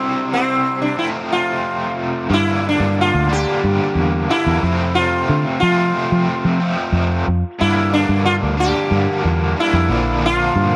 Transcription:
0.00 0.96 C3 medium
0.00 0.96 G3 medium
0.00 0.32 C4 medium
0.00 0.97 C4 medium
0.00 0.97 E4 medium
0.33 0.81 C4 medium
0.82 0.98 D4 medium
0.96 2.28 F2 medium
0.96 2.29 C3 medium
0.96 2.30 F3 medium
0.96 2.30 A3 medium
0.96 2.30 C4 medium
0.96 1.08 E4 medium
1.32 1.95 F4 medium
2.30 3.28 G2 medium
2.30 2.75 G2 medium
2.30 3.28 D3 medium
2.30 3.29 G3 medium
2.30 3.29 A#3 medium
2.30 3.28 D4 medium
2.34 2.67 E4 medium
2.69 3.01 D4 medium
2.80 3.10 G2 medium
3.01 3.30 F4 medium
3.14 3.44 D2 medium
3.29 4.27 G2 medium
3.29 4.28 D3 medium
3.29 4.28 G3 medium
3.29 4.28 A#3 medium
3.29 4.28 D4 medium
3.29 4.34 G4 loud
3.64 3.79 G2 medium
3.95 4.26 E2 medium
4.29 4.61 G2 medium
4.29 4.61 D3 medium
4.29 4.62 G3 medium
4.29 4.62 A#3 medium
4.29 4.62 D4 medium
4.29 4.93 E4 medium
4.46 4.62 E2 medium
4.61 5.59 F2 medium
4.61 5.22 F2 medium
4.61 5.60 C3 medium
4.61 5.60 F3 medium
4.61 5.61 A3 loud
4.61 5.61 C4 medium
4.95 5.59 F4 medium
5.29 5.44 D3 medium
5.60 6.59 F2 medium
5.60 6.59 C3 medium
5.60 5.92 F3 medium
5.60 6.60 F3 medium
5.60 6.89 F4 medium
5.64 6.60 A3 medium
5.64 6.59 C4 medium
6.12 6.27 F3 medium
6.45 6.74 F3 medium
6.60 7.26 C3 medium
6.60 7.26 F3 medium
6.60 7.26 A3 medium
6.60 7.25 C4 medium
6.64 7.27 F2 medium
6.92 7.23 F2 medium
7.28 7.42 F2 medium
7.59 8.56 G2 medium
7.59 8.05 G2 medium
7.59 8.57 D3 medium
7.59 8.58 G3 medium
7.59 8.58 A#3 medium
7.59 7.93 E4 medium
7.64 8.57 D4 medium
7.94 8.25 D4 medium
8.09 8.39 G2 loud
8.26 8.34 F4 loud
8.43 8.72 D2 medium
8.57 9.56 D3 medium
8.57 9.56 G3 medium
8.57 9.59 A#3 medium
8.57 9.59 D4 medium
8.57 9.26 G4 loud
8.61 9.55 G2 medium
8.91 9.06 G2 medium
9.24 9.54 E2 medium
9.24 9.54 F4 loud
9.56 9.88 G2 medium
9.56 9.88 D3 medium
9.56 9.89 G3 medium
9.56 9.91 A#3 medium
9.56 9.93 D4 medium
9.56 10.25 E4 medium
9.73 9.88 F2 medium
9.89 10.49 A#1 medium
9.89 10.76 A#2 medium
9.89 10.76 D3 medium
9.89 10.76 F3 medium
9.89 10.76 A#3 medium
9.89 10.76 D4 loud
10.26 10.76 F4 loud
10.55 10.71 G2 medium

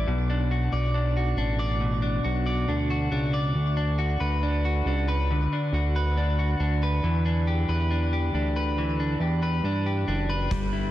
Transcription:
0.00 0.16 G3 medium
0.00 0.16 E4 medium
0.00 0.51 B4 soft
0.00 0.72 D5 medium
0.07 0.69 B1 loud
0.07 1.79 B2 medium
0.30 0.94 D4 soft
0.51 1.16 F#4 medium
0.72 1.34 B1 medium
0.72 1.59 D5 medium
0.94 1.37 D4 medium
1.17 2.24 F#4 soft
1.37 2.20 A1 medium
1.37 2.02 D4 medium
1.59 2.46 D5 medium
1.80 3.55 B2 medium
2.02 2.68 D4 medium
2.24 2.66 B1 medium
2.24 2.90 F#4 medium
2.46 3.33 D5 medium
2.68 3.10 D2 loud
2.68 3.11 D4 medium
2.90 3.98 F#4 soft
3.12 3.53 C#2 medium
3.12 3.76 D4 medium
3.34 4.20 D5 medium
3.55 4.17 D2 loud
3.77 4.42 D4 medium
3.99 4.64 F#4 medium
4.20 4.82 D2 medium
4.20 5.08 B4 medium
4.43 4.87 D4 medium
4.65 5.73 F#4 soft
4.85 5.48 C#2 medium
4.85 5.52 D4 medium
5.08 5.95 B4 medium
5.31 8.81 D3 medium
5.53 6.17 D4 medium
5.72 6.55 D2 medium
5.72 6.38 F#4 medium
5.96 6.82 B4 medium
6.17 6.60 D4 medium
6.39 7.12 F#4 soft
6.60 7.01 D2 medium
6.60 7.25 D4 medium
6.83 7.69 B4 medium
7.03 7.65 E2 loud
7.03 8.78 E3 medium
7.26 7.90 D4 medium
7.47 8.12 G4 medium
7.69 8.30 E2 medium
7.69 8.56 B4 medium
7.91 8.34 D4 medium
8.13 9.21 G4 medium
8.34 9.17 D2 medium
8.34 8.99 D4 soft
8.56 9.42 B4 medium
8.78 10.50 E3 medium
9.00 9.64 D4 medium
9.20 9.61 E2 medium
9.20 9.86 G4 soft
9.43 10.29 B4 medium
9.63 10.05 G2 medium
9.63 10.08 D4 medium
9.86 10.90 G4 soft
10.07 10.49 F#1 medium
10.07 10.72 D4 medium
10.30 10.90 B4 medium
10.51 10.90 G1 loud
10.51 10.90 G3 medium
10.51 kick loud
10.51 closed hi-hat medium
10.73 10.90 E4 medium

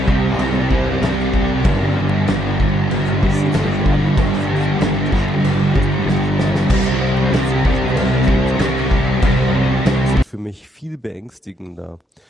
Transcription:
0.00 0.39 C3 medium
0.00 0.10 G3 medium
0.08 0.36 C2 loud
0.08 0.72 G3 medium
0.08 0.69 C4 medium
0.08 kick medium
0.39 0.96 C2 medium
0.39 crash medium
0.70 1.03 G3 medium
0.70 1.03 C4 medium
0.70 kick medium
1.02 1.66 C2 medium
1.02 1.64 C3 medium
1.02 1.67 G3 medium
1.02 1.65 C4 medium
1.02 snare loud
1.02 crash medium
1.19 snare soft
1.34 kick medium
1.64 2.22 G1 loud
1.64 2.27 G2 loud
1.64 1.99 D3 loud
1.64 1.96 G3 loud
1.64 kick loud
1.64 crash medium
1.97 2.28 D3 medium
1.97 2.30 G3 medium
2.28 2.57 G1 medium
2.28 3.54 G2 medium
2.28 2.61 D3 medium
2.28 2.59 G3 medium
2.28 snare loud
2.28 crash medium
2.59 2.88 G1 medium
2.59 3.24 D3 medium
2.59 3.22 G3 medium
2.59 kick medium
2.91 3.49 G1 medium
2.91 crash medium
3.22 3.55 D3 medium
3.22 3.57 G3 medium
3.22 kick medium
3.54 4.12 G1 medium
3.54 4.16 G2 medium
3.54 4.18 D3 medium
3.54 snare loud
3.54 crash medium
3.58 4.20 G3 medium
3.86 kick medium
4.17 4.74 G1 loud
4.17 4.79 G2 loud
4.17 4.51 D3 loud
4.17 4.49 G3 loud
4.17 kick loud
4.17 crash medium
4.50 4.81 D3 medium
4.50 4.82 G3 medium
4.80 5.09 G1 medium
4.80 5.44 G2 medium
4.80 5.14 D3 medium
4.80 5.11 G3 medium
4.80 snare loud
4.80 crash medium
5.12 5.41 G1 medium
5.12 5.77 D3 medium
5.12 5.73 G3 medium
5.12 kick medium
5.43 6.00 G1 medium
5.43 crash medium
5.74 6.07 D3 medium
5.74 6.08 G3 medium
5.74 kick medium
6.06 6.63 G1 medium
6.06 6.69 G2 medium
6.06 6.69 D3 medium
6.06 6.70 G3 medium
6.06 snare medium
6.40 snare loud
6.55 snare medium
6.70 7.27 C2 loud
6.70 7.32 C3 loud
6.70 7.03 G3 loud
6.70 7.00 C4 loud
6.70 kick loud
6.70 crash loud
6.70 crash medium
7.01 7.34 G3 medium
7.01 7.35 C4 medium
7.32 7.61 C2 medium
7.32 8.59 C3 medium
7.32 7.67 G3 medium
7.32 7.64 C4 medium
7.32 snare loud
7.32 crash medium
7.64 7.93 C2 loud
7.64 8.29 G3 medium
7.64 8.25 C4 medium
7.64 kick loud
7.97 8.53 C2 medium
7.97 crash medium
8.27 8.60 G3 medium
8.27 8.60 C4 medium
8.27 kick medium
8.59 9.16 C2 loud
8.59 9.21 C3 medium
8.59 9.23 G3 medium
8.59 9.24 C4 loud
8.59 snare loud
8.59 crash medium
8.77 snare soft
8.91 kick medium
9.22 9.79 C2 loud
9.22 9.83 C3 loud
9.22 9.55 G3 loud
9.22 9.52 C4 loud
9.22 kick loud
9.22 crash medium
9.53 9.85 G3 medium
9.53 9.86 C4 medium
9.84 10.14 C2 loud
9.84 10.22 C3 medium
9.84 10.19 G3 medium
9.84 10.15 C4 medium
9.84 snare loud
9.84 crash medium
10.16 10.22 C2 medium
10.16 10.22 G3 medium
10.16 10.22 C4 medium
10.16 kick loud

